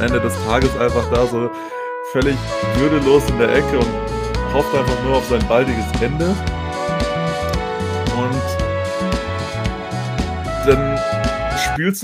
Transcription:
Already playing: string section A4
0.08 picked electric bass F#2, string section F#3 C#4 E4 G#4, flugelhorn C#5, kick, closed hi-hat, low conga
0.34 flugelhorn A4, open hi-hat
0.49 picked electric bass C#2, flugelhorn B4, closed hi-hat
0.62 flugelhorn C#5, kick, snare, closed hi-hat
0.88 picked electric bass E2, flugelhorn C#5, open hi-hat, muted conga, low conga
1.02 flugelhorn A4, closed hi-hat
1.15 flugelhorn F#4, kick, crash
1.31 flugelhorn E4
1.70 flugelhorn B4
2.21 picked electric bass A1, horn section E3 A3 C#4 E4, string section A3 C#4 E4 G#4 E5, kick, crash, muted conga
2.47 flugelhorn C#5, open hi-hat
2.62 picked electric bass A2, closed hi-hat, high conga
2.75 kick, snare, closed hi-hat, muted conga
2.90 picked electric bass A1
3.01 flugelhorn A4, open hi-hat, muted conga, low conga
3.15 picked electric bass B1, closed hi-hat
3.27 string section C#4 C#5, flugelhorn G#4, kick, closed hi-hat, muted conga, high conga
3.54 picked electric bass C#2, open hi-hat, muted conga, high conga
3.68 closed hi-hat
3.81 picked electric bass G#1, flugelhorn A4, kick, snare, closed hi-hat, high conga
4.07 picked electric bass A#1, flugelhorn A4, open hi-hat, low conga
4.23 closed hi-hat
4.34 picked electric bass B1, horn section F#3 B3 D#4 F#4, string section B3 D#4 D#5, flugelhorn B4, kick, closed hi-hat, muted conga
4.60 open hi-hat
4.75 picked electric bass B2, closed hi-hat, high conga
4.87 kick, snare, closed hi-hat
5.03 picked electric bass B1
5.14 open hi-hat, low conga
5.28 picked electric bass C#2, closed hi-hat
5.40 string section F#4 F#5, kick, closed hi-hat, high conga
5.67 picked electric bass D#2, open hi-hat, muted conga, high conga
5.81 closed hi-hat
5.94 picked electric bass B1, kick, snare, closed hi-hat, muted conga, high conga
6.20 picked electric bass E2, string section E3 B3 D4 F#4 A4 F#5, horn section B3 D4 E4 B4, open hi-hat, low conga
6.36 closed hi-hat
6.47 kick, closed hi-hat
6.72 flugelhorn D5, open hi-hat, muted conga
6.88 picked electric bass E3, closed hi-hat, high conga
7.00 muted picked electric bass stroke, kick, snare, closed hi-hat, muted conga
7.16 picked electric bass E3
7.27 open hi-hat, low conga
7.41 picked electric bass E2, closed hi-hat
7.53 flugelhorn A4, kick, closed hi-hat, high conga
7.80 picked electric bass F#2, open hi-hat, muted conga, high conga
7.93 closed hi-hat
8.07 picked electric bass A2, flugelhorn B4, kick, snare, closed hi-hat, muted conga, high conga
8.32 picked electric bass F2, flugelhorn C#5, open hi-hat, muted conga, low conga
8.48 closed hi-hat
8.59 picked electric bass F#2, string section F#3 C#4 E4 E5 G#5, horn section A3 E4 F#4 A4, kick, closed hi-hat, muted conga, low conga
8.85 open hi-hat, muted conga
9.00 picked electric bass F#3, closed hi-hat, high conga
9.12 kick, snare, closed hi-hat, muted conga
9.27 picked electric bass F#2
9.39 open hi-hat, muted conga, low conga
9.52 picked electric bass A2, closed hi-hat
9.64 string section F#4 F#5, kick, closed hi-hat, muted conga, high conga
9.91 picked electric bass B2, open hi-hat, muted conga, high conga
10.05 closed hi-hat
10.18 picked electric bass E2, kick, snare, closed hi-hat, muted conga, high conga
10.44 picked electric bass G#1, flugelhorn E5, open hi-hat, muted conga, low conga
10.60 closed hi-hat
10.71 picked electric bass A1, string section E3 A3 G#4 G#5, horn section C#4 A4 C#5, flugelhorn E5, kick, closed hi-hat
10.96 open hi-hat, muted conga
11.12 picked electric bass A2, closed hi-hat, high conga
11.24 kick, snare, closed hi-hat
11.39 picked electric bass A1
11.50 flugelhorn F#5, open hi-hat, low conga
11.64 picked electric bass B1, closed hi-hat

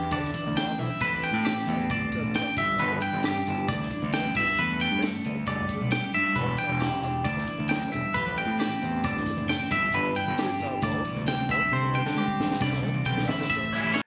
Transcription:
Already playing: clean electric guitar E2 E3 D4 G4
0.11 fingered electric bass D3, clean electric guitar E4 D5, kick, closed hi-hat
0.24 snare
0.34 clean electric guitar E3, kick, closed hi-hat
0.47 fingered electric bass D2
0.56 clean electric guitar D4 G5, snare, closed hi-hat
0.78 fingered electric bass B1, clean electric guitar E3 E5, closed hi-hat
1.01 fingered electric bass A1, clean electric guitar A2 E3 C4 D4 G4 B4, kick, closed hi-hat
1.24 clean electric guitar C4 G5, closed hi-hat
1.33 fingered electric bass A2
1.45 clean electric guitar E3 G4, snare, closed hi-hat
1.67 fingered electric bass E2, clean electric guitar A3, closed hi-hat
1.81 clean electric guitar C4
1.89 fingered electric bass G1, clean electric guitar D4 D5, kick, closed hi-hat
2.12 kick, closed hi-hat
2.17 clean electric guitar B2
2.23 fingered electric bass A1
2.34 clean electric guitar A2 G5, snare, closed hi-hat
2.57 fingered electric bass G1, clean electric guitar G2 G4 E5, kick, closed hi-hat
2.79 fingered electric bass G1, clean electric guitar D4 B4, closed hi-hat
3.01 clean electric guitar E3 G5, closed hi-hat
3.13 fingered electric bass G1
3.23 clean electric guitar D4 G4, snare, closed hi-hat
3.47 fingered electric bass G1, clean electric guitar E4, closed hi-hat
3.68 fingered electric bass D2, clean electric guitar E3 D5, kick, closed hi-hat
3.81 snare
3.91 clean electric guitar D4, kick, closed hi-hat
4.02 fingered electric bass D2
4.12 clean electric guitar E3 G5, snare, closed hi-hat
4.35 fingered electric bass G1, clean electric guitar G2 E4 E5, kick, closed hi-hat
4.48 clean electric guitar F#4
4.58 fingered electric bass E2, clean electric guitar A3 B4, closed hi-hat
4.80 clean electric guitar G3 G5, closed hi-hat
4.91 fingered electric bass G2
5.02 clean electric guitar A3, snare, closed hi-hat
5.24 fingered electric bass D2, clean electric guitar B3, closed hi-hat
5.46 fingered electric bass F#1, clean electric guitar G3 D5, kick, closed hi-hat
5.69 clean electric guitar A3, kick, closed hi-hat
5.81 fingered electric bass B1
5.91 clean electric guitar G3 G5, snare, closed hi-hat
6.14 clean electric guitar G2 E4 E5, fingered electric bass G2, closed hi-hat
6.26 clean electric guitar F#4
6.35 fingered electric bass E1, clean electric guitar E2 G4 B4, kick, closed hi-hat
6.58 clean electric guitar D4 G5, closed hi-hat
6.69 fingered electric bass E1
6.81 clean electric guitar E3 G4, snare, closed hi-hat
7.02 fingered electric bass E1, clean electric guitar D4, closed hi-hat
7.24 fingered electric bass D2, clean electric guitar E4 D5, kick, closed hi-hat
7.38 snare
7.47 clean electric guitar E3, kick, closed hi-hat
7.59 fingered electric bass D2
7.69 clean electric guitar F#2 G5, snare, closed hi-hat
7.92 fingered electric bass E1, clean electric guitar G2 E5, closed hi-hat
8.14 fingered electric bass A1, clean electric guitar A2 G4 B4, kick, closed hi-hat
8.38 clean electric guitar C4 G5, closed hi-hat
8.47 fingered electric bass A2
8.59 clean electric guitar E3 G4, snare, closed hi-hat
8.82 fingered electric bass E2, clean electric guitar C4, closed hi-hat
9.03 fingered electric bass G1, clean electric guitar D4 D5, kick, closed hi-hat
9.17 snare
9.26 clean electric guitar E3, kick, closed hi-hat
9.37 fingered electric bass F#1
9.48 clean electric guitar A3 G5, snare, closed hi-hat
9.59 clean electric guitar C4
9.70 fingered electric bass G1, clean electric guitar G2 E4 E5, kick, closed hi-hat
9.83 clean electric guitar G4
9.92 fingered electric bass G1, clean electric guitar D4 B4, closed hi-hat
10.15 clean electric guitar E3 G5, closed hi-hat
10.28 fingered electric bass G1
10.38 clean electric guitar D4 G4, snare, closed hi-hat
10.60 fingered electric bass G1, clean electric guitar E4, closed hi-hat
10.82 fingered electric bass D2, clean electric guitar E3 D5, kick, closed hi-hat
11.05 clean electric guitar B2, kick, closed hi-hat
11.16 fingered electric bass D2
11.27 clean electric guitar C3 G5, snare, closed hi-hat
11.49 fingered electric bass D2, clean electric guitar D3 G3 C4 D4 E5, kick, closed hi-hat
11.53 clean electric guitar E4
11.72 fingered electric bass C3, clean electric guitar C4 C5, kick
11.83 high tom
11.94 clean electric guitar G3 G5, high tom
12.05 fingered electric bass D3, snare
12.17 clean electric guitar C4 G4, mid tom
12.28 kick
12.40 fingered electric bass A1, clean electric guitar D4, snare
12.51 snare
12.60 fingered electric bass C2, clean electric guitar G3 D5, kick, snare
12.73 snare
12.83 fingered electric bass C2, clean electric guitar A3, mid tom
12.94 clean electric guitar C4, mid tom
13.06 fingered electric bass B1, clean electric guitar G3 G5, kick
13.18 snare
13.28 fingered electric bass A1, clean electric guitar D3 E4 E5, snare
13.41 snare
13.50 fingered electric bass A1, clean electric guitar A2 E5, kick, closed hi-hat
13.72 overdriven electric guitar E3 G3 C#4 E4, clean electric guitar E4, closed hi-hat
13.84 fingered electric bass A1
13.94 overdriven electric guitar E3 G3 C#4 E4, clean electric guitar C#5, snare, closed hi-hat
13.98 clean electric guitar C#4

